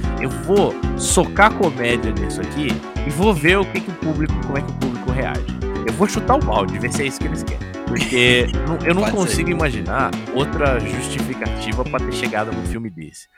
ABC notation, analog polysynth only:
X:1
M:4/4
L:1/16
Q:1/4=113
K:D
V:1 name="Analog polysynth"
[^B,C^EG]3 z2 [B,CEG] [B,CEG]2 z2 [B,CEG]2 z [B,CEG] [A,C=EF]2- | [A,CEF]4 z [A,CEF] [A,CEF]2 z2 [A,CEF]2 z [A,CEF]2 z | [G,B,DF]3 z2 [G,B,DF] [G,B,DF]2 z2 [G,B,DG]2 z [G,B,DF] [A,CEF]2- | [A,CEF]4 z [A,CEF] [A,CEF]2 z2 [A,CEF]2 z [A,CEF]2 z |
[^B,C^EG]3 z2 [B,CEG] [B,CEG]2 z2 [B,CEG]2 z [B,CEG] [A,C=EF]2- | [A,CEF]4 z [A,CEF] [A,CEF]2 z2 [A,CEF]2 z [A,CEF]2 z |]